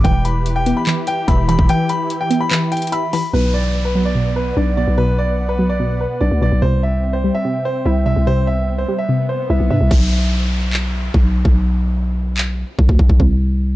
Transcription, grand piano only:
0.04 G5
0.25 B5
0.56 G5
0.77 B5
1.07 G5
1.28 B5
1.49 B5
1.70 G5
1.90 B5
2.21 G5
2.41 B5
2.72 G5
2.92 B5
3.13 B5
3.33 B4
3.54 D5
3.85 B4
4.05 D5
4.36 B4
4.57 D5
4.77 D5
4.98 B4
5.18 D5
5.49 B4
5.70 D5
6.01 B4
6.21 D5
6.42 D5
6.62 C5
6.83 E5
7.13 C5
7.35 E5
7.65 C5
7.86 E5
8.06 E5
8.27 C5
8.47 E5
8.78 C5
8.99 E5
9.29 C5
9.50 E5
9.71 E5

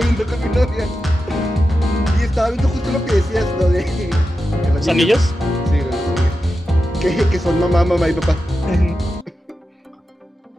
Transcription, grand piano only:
Already playing: A#3 C4 E4 G4
0.41 G#3 A#3 D#4 G4
0.52 G#3 A#3 D#4
1.30 G#3 A#3 D#4 G4
1.81 G#3 A#3 D#4 G4
2.57 C4 C#4 F4 G#4
3.34 C4 C#4 F4 G#4
4.52 C4 C#4 F4 G#4
4.63 A#3 C#4 F4 G4
5.40 A#3 C#4 F4 G4
5.91 A#3 C#4 F4 G4
6.68 A#3 C4 E4 G4
7.45 A#3 C4 E4 G4
8.62 G#3 A#3 D#4 G4
8.73 G#3 A#3 D#4 G4

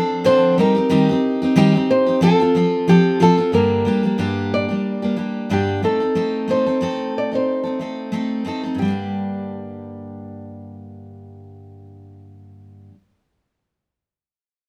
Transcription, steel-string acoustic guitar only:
Already playing: F3 C4 D4 A4
0.24 D3 F3 C4 D4 A4
0.58 G3 C4 D#4 G4
0.75 C4 D#4 G4
0.89 D#3 G3 C4 D#4 G4
1.09 C4 D#4 G4
1.42 C4 D#4 G4
1.56 D#3 G3 C4 D#4 G4
1.74 C4 D#4 G4
2.06 C4 D#4 G4
2.21 F3 C4 F4 A4
2.40 C4 F4 A4
2.55 F3 C4 F4 A4
2.88 F3 C4 F4 A4
3.20 F3 C4 F4 A4
3.38 C4 F4 A4
3.52 G2 D3 G3 A#3 D4 G4
3.85 G3 A#3 D4 G4
4.03 G3 A#3 D4 G4
4.18 G2 D3 G3 A#3 D4 G4
4.68 G3 A#3 D4 G4
5.02 G3 A#3 D4 G4
5.16 G3 A#3 D4 G4
5.50 G2 D3 G3 A#3 D4 G4
5.83 A3 C4 D#4 A4
6.00 C4 D#4 A4
6.15 A3 C4 D#4 A4
6.48 A3 C4 D#4 A4
6.66 C4 D#4 A4
6.81 A3 C4 D#4 A4
7.31 C4 D#4 A4
7.64 C4 D#4 A4
7.79 A3 C4 D#4 A4
8.12 A3 C4 D#4 A4
8.45 A3 C4 D#4 A4
8.63 C4 D#4 A4
8.75 G2 D3
8.82 G3 A#3
8.88 D4 G4

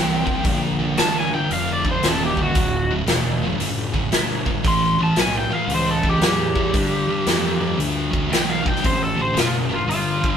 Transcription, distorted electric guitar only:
Already playing: G2 E3
0.25 G2 D3
0.44 G2 D3
0.80 G2 D3
0.97 G2 E3
1.33 G2 D3
1.51 G2 D3
1.85 G2 D3
2.04 G2 E3
2.38 G2 D3
2.55 D2 A2
2.91 D2 A2
3.06 D2 B2
3.42 D2 A2
3.60 D2 A2
3.93 D2 A2
4.12 D2 B2
4.46 D2 A2
4.64 A2 E3
4.99 A2 E3
5.18 A2 F#3
5.50 A2 E3
5.71 A2 E3
6.05 A2 E3
6.21 A2 F#3
6.55 A2 E3
6.74 G2 D3
7.09 G2 D3
7.27 G2 E3
7.60 G2 D3
7.78 G2 D3
8.11 G2 D3
8.30 G2 E3
8.64 G2 D3
8.82 D2 A2
9.16 D2 A2
9.34 D2 B2
9.69 D2 A2
9.87 G2 D3
10.22 G2 D3

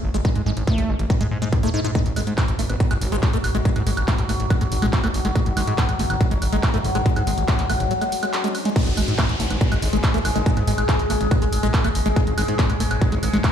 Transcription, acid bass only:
0.14 G#3
0.25 G#3
0.46 G#3
0.67 A3
0.89 G#3
1.10 F#3
1.21 G#3
1.42 G#3
1.63 A3
1.74 D#4
1.84 D#4
1.95 G#3
2.16 G#3
2.38 A3
2.59 A3
2.80 F#3
2.91 G#3
3.12 G#3
3.33 A3
3.55 G#3
3.65 G#3
3.87 G#3
4.08 A3
4.29 A3
4.50 F#3
4.61 G#3
4.82 G#3
5.04 A3
5.25 G#3
5.36 G#3
5.57 G#3
5.78 A3
5.99 A3
6.21 F#3
6.31 G#3
6.53 G#3
6.74 A3
6.95 G#3
7.06 G#3
7.27 G#3
7.48 A3
7.70 A3
7.91 F#3
8.02 G#3
8.23 G#3
8.44 G#3
8.65 G#3
8.76 G#3
8.97 G#3
9.19 A3
9.40 A3
9.61 F#3
9.72 G#3
9.93 G#3
10.14 A3
10.36 G#3
10.46 G#3
10.67 G#3
10.89 A3
11.10 A3
11.31 F#3
11.42 G#3
11.63 G#3
11.85 A3
12.06 G#3
12.16 G#3
12.38 G#3
12.59 A3
12.80 A3
13.02 F#3
13.12 G#3
13.33 G#3

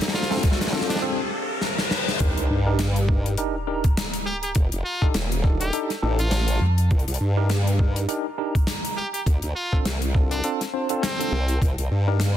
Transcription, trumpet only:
0.14 F4
0.89 D4
4.26 G4
4.43 G4
4.85 F4
5.60 G4
6.20 F4
8.97 G4
9.13 G4
9.56 F4
10.31 D4
11.03 C4

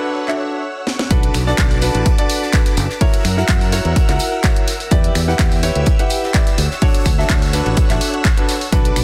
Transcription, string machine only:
Already playing: C#5 F#5 E6
1.11 B4 A5 D6
3.01 A#4 F#5 E6
4.92 G4 E5 E6
6.58 C#5 F#5
8.73 B4 A5 D6

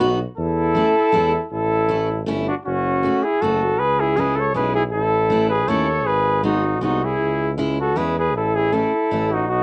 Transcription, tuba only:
0.00 B1
0.38 E2
1.14 E2
1.52 A1
2.28 G1
2.66 F#1
3.42 F#1
3.80 C#2
4.55 B1
4.92 A1
5.68 D#2
6.06 G#1
6.82 C2
7.21 C#2
7.98 E2
8.35 A1
9.11 A1
9.49 B1

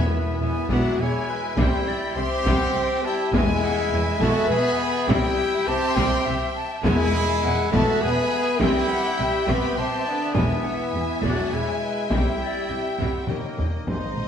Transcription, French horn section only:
Already playing: E4
0.72 F#4
1.00 G#4
1.57 G4
2.15 C5
3.02 G4
3.33 G#4
4.19 A4
4.48 B4
5.09 G4
5.67 C5
6.84 G#4
7.72 A4
8.01 B4
8.61 G4
9.49 B4
9.77 C5
10.07 D4
10.37 E4
11.25 F#4
11.53 G#4
12.12 G4
13.29 D#4
13.87 C4 G#4

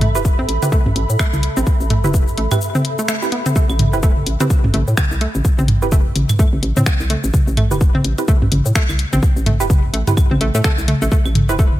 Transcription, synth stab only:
0.15 C4 E4 G4 B4
0.62 C4 E4 G4 B4
2.04 C4 E4 G4 B4
2.51 C4 E4 G4 B4
3.22 C4 E4 G4 B4
3.93 C4 E4 G4 B4
4.40 C4 E4 G4 B4
5.82 C4 E4 G4 B4
7.71 C4 E4 G4 B4
8.18 C4 E4 G4 B4
9.60 C4 E4 G4 B4
10.07 C4 E4 G4 B4
11.49 C4 E4 G4 B4

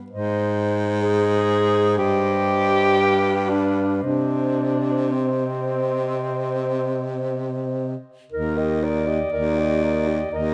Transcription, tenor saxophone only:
1.01 G#4
1.98 G4
3.49 D4
4.03 D4
5.12 C4
8.32 D#4
8.56 G4
8.82 D#4
9.07 G4
9.31 D#4
9.57 G4
9.82 D#4
10.07 G4
10.31 D#4

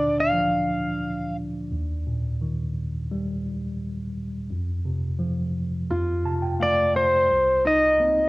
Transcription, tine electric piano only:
Already playing: D2 A#2 D3
0.33 F3
1.72 D#2
2.07 A#2
2.41 D#3
3.12 G3
4.50 F2
4.85 C3
5.19 F3
5.91 F2
6.25 C3 A5
6.42 G5
6.60 A3 F5
6.95 D5
7.30 C2
8.00 A#3 C4 D#4

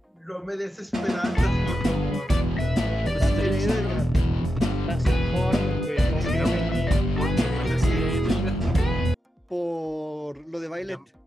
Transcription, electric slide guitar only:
1.37 B4
2.30 D5
2.59 E5
3.07 D5
5.07 B4
5.97 D5
6.26 E5
6.72 E5
6.87 D5
7.18 B4
7.65 A#4
7.84 G#4
8.78 B4

